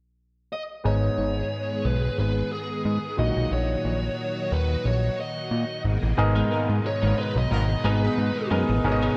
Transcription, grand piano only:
0.84 G#2 B3 G#4 D#5 A#5
3.17 A#2 F#3 D#4 F#4 D#5
6.17 G#2 B3 G#4 A#4 D#5
7.84 B3 G#4 D#5 A#5
8.50 B3 G#4 A#4 D#5
8.84 G#2 B3 G#4 A#4 C#5
8.92 D#5

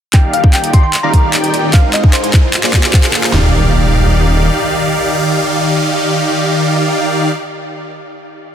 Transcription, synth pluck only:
0.14 G5
0.33 F5
0.54 G5
0.73 C6
0.83 C6
1.03 A#5
1.73 F5
1.93 D#5
2.13 C5
2.23 C5

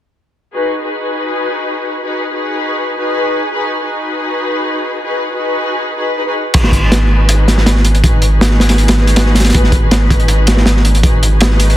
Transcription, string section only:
0.54 D#4 F#4 G#4 B4
0.82 D#4 F#4 G#4 B4
2.04 D#4 F#4 G#4 B4
2.33 D#4 F#4 G#4 B4
2.97 D#4 F#4 G#4 B4
3.53 D#4 F#4 G#4 B4
3.82 D#4 F#4 G#4 B4
5.04 D#4 F#4 G#4 B4
5.32 D#4 F#4 G#4 B4
5.98 D#4 F#4 G#4 B4
6.17 D#4 F#4 G#4 B4
6.26 D#4 F#4 G#4 B4
6.54 D#4 F#4 G#4 B4
6.82 D#4 F#4 G#4 B4
8.04 D#4 F#4 G#4 B4
8.32 D#4 F#4 G#4 B4
8.98 D#4 F#4 G#4 B4
9.54 D#4 F#4 G#4 B4
9.82 D#4 F#4 G#4 B4
11.04 D#4 F#4 G#4 B4
11.32 D#4 F#4 G#4 B4

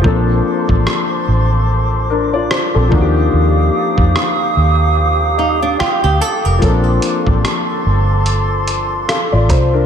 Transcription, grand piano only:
0.01 F3 A#3 C4
0.06 D4 A4
2.10 D4 A#4
2.33 F4 D5
2.51 C5
2.75 C4 A4
2.89 F3 A#3 D4
2.93 D#4 F#4
3.01 G4
5.38 F5
5.79 G5
6.21 A5
6.59 F3 A#3 C4
6.63 C#4 A4
6.69 D4
9.09 A4 F5
9.32 F4 D5
9.49 C5
9.73 D4 A#4

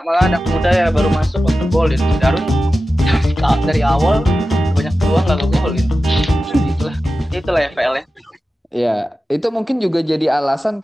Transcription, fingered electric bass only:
0.22 F1
0.34 muted fingered electric bass stroke
0.45 F1
0.60 F1
0.85 F1
1.36 C2
1.73 C2
1.99 D#2
2.24 D#2
2.37 muted fingered electric bass stroke
2.49 D#2
2.62 D#2
2.88 D#2
3.38 A#1
3.75 A#1
4.00 D2
4.26 F2
4.39 muted fingered electric bass stroke
4.51 F2
4.66 F2
4.90 F2
5.41 C2
5.77 C2
6.04 D#2
6.29 D#2
6.43 muted fingered electric bass stroke
6.54 D#2
6.68 D#2
6.94 D#2
7.44 A#1
7.81 A#1
8.07 D2

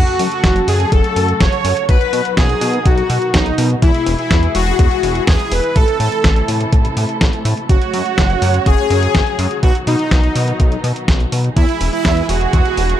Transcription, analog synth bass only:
0.19 F#2
0.44 F#1
0.68 F#2
0.92 F#1
1.16 F#2
1.40 F#1
1.65 F#2
1.89 B1
2.13 B2
2.37 B1
2.61 B2
2.86 B1
3.10 B2
3.34 B1
3.58 B2
3.82 E2
4.06 E1
4.31 E2
4.55 E1
4.79 E2
5.03 E1
5.27 E2
5.52 E1
5.76 A1
6.00 A2
6.24 A1
6.48 A2
6.73 A1
6.97 A2
7.21 A1
7.45 A2
7.69 F#1
7.94 F#2
8.18 F#1
8.42 F#2
8.66 F#1
8.90 F#2
9.15 F#1
9.39 F#2
9.63 B1
9.87 B2
10.11 B1
10.35 B2
10.60 B1
10.84 B2
11.08 B1
11.32 B2
11.56 E2
11.81 E1
12.05 E2
12.29 E1
12.53 E2
12.77 E1

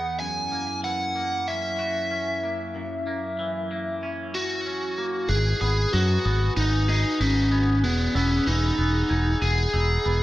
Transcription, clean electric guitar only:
Already playing: E3 B3 D#4 G#4
0.20 F#2
0.52 A#3
0.84 E3
1.16 A#3
1.48 C#4
1.79 F#4
2.11 C#4
2.44 A#3
2.75 F#2
3.07 A#3
3.39 E3
3.71 A#3
4.03 C#4
4.35 F#4
4.66 C#4
4.98 A#3
5.30 G#2
5.61 B3
5.93 F#3
6.25 B3
6.56 D#4
6.88 G#4
7.20 D#4
7.51 B3
7.83 E2
8.14 B3
8.46 E3
8.78 B3
9.10 D#4
9.42 G#4
9.73 D#4
10.05 B3

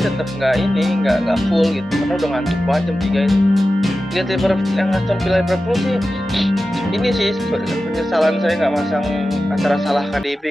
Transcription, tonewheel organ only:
Already playing: G3 A#3 D4 A#4 C5
7.09 G3 A#3 D4 A#4 D5

